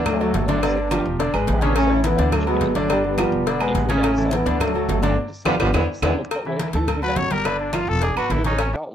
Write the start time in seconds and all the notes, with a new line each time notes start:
Already playing: D2 D3 D4 D5
0.06 F#3 A3, cowbell, high conga, low conga, low agogo, claves
0.20 F#3 F#4 A4, high conga, low agogo
0.34 G1 F#3 A3, cowbell, high conga, low timbale
0.48 D3 D4 D5, cowbell, high conga, low agogo
0.63 D3 G3 B3 D4 D5, cowbell, high conga, low agogo, claves
0.77 B3 D4, high conga
0.91 F3 F4 G4, cowbell, high conga, low timbale, low agogo, claves
1.06 E1, high conga
1.19 D3 D4 D5, cowbell, high conga, low agogo
1.33 G#1 G#3 G#4 B4, high conga, low agogo, claves
1.47 A1, cowbell, high conga, low timbale
1.61 C#3 B3 C#4 D4 C#5, cowbell, high conga, low agogo
1.76 A3 C#4, cowbell, low agogo, claves
1.90 E3 E4 A4, high conga
2.04 E3 B3, cowbell, high conga, low timbale, low agogo
2.18 D2 D3 D4 D5, cowbell, high conga
2.32 F#3 A3, cowbell, high conga, low conga, low agogo, claves
2.47 F#3 G#3 B3 F#4 A4, high conga, low agogo
2.61 G1, cowbell, high conga, low timbale
2.75 D3 F#3 A3 D4 D5, cowbell, high conga, low agogo
2.89 D3 G3 D4 D5, cowbell, low agogo, claves
3.04 G3 B3, high conga
3.18 F3 F4 G4, cowbell, high conga, low timbale, low agogo, claves
3.32 E1, high conga
3.47 D3 D4 D5, cowbell, high conga, low agogo
3.60 G#3 G#4 B4, high conga, low agogo, claves
3.75 A1, cowbell, high conga, low timbale
3.89 C#3 A3 C#4 C#5, cowbell, high conga, low agogo
4.03 cowbell, low agogo, claves
4.18 E3 E4 A4, high conga
4.31 E3 B3, cowbell, high conga, low timbale, low agogo
4.46 D2 D3 D4 D5, cowbell
4.60 F#3 A3, cowbell, high conga, low conga, low agogo, claves
4.74 F#3 F#4 A4, high conga, low agogo
4.89 G1 F#3 A3, cowbell, high conga, low timbale
5.03 D3 D4 D5, cowbell, high conga, low agogo
5.45 G1 F3 G3 B3 D4 F4 G4, cowbell, high conga, high timbale, claves
5.60 G1 F3 G3 B3 D4 F4 G4, cowbell, high conga, high timbale, claves
5.74 E2 E3 G#3 B3 D4 E4, cowbell, high conga, high timbale, claves
6.02 E2 E3 G#3 B3 D4 E4, cowbell, high conga, high timbale, claves
6.31 cowbell, high conga, low agogo, claves
6.45 E3 E4 E5, high conga
6.59 cowbell, high conga, low timbale, low agogo
6.73 D2 A3 A4 A5, cowbell, high conga
6.88 cowbell, high conga, low conga, low agogo, claves
7.02 F#3 F#4 B4 F#5, high conga, low agogo
7.16 G1 C#5, cowbell, high conga, low timbale
7.30 G3 G4 A#4 G5, cowbell, high conga, low agogo
7.44 D3 D4 B4 D5, cowbell, high conga, low agogo, claves
7.59 D4, high conga
7.73 F3 F4 F5, cowbell, high conga, low timbale, low agogo, claves
7.87 E1 A4, high conga
8.02 D4 G#4 D5 D6, cowbell, high conga, low agogo
8.16 G#1 B3 F#4 B4 B5, high conga, low agogo, claves
8.30 A1 E4, cowbell, high conga, low timbale
8.44 C#4 D#4 C#5 C#6, cowbell, high conga, low agogo
8.59 C#4, cowbell, high conga, low agogo, claves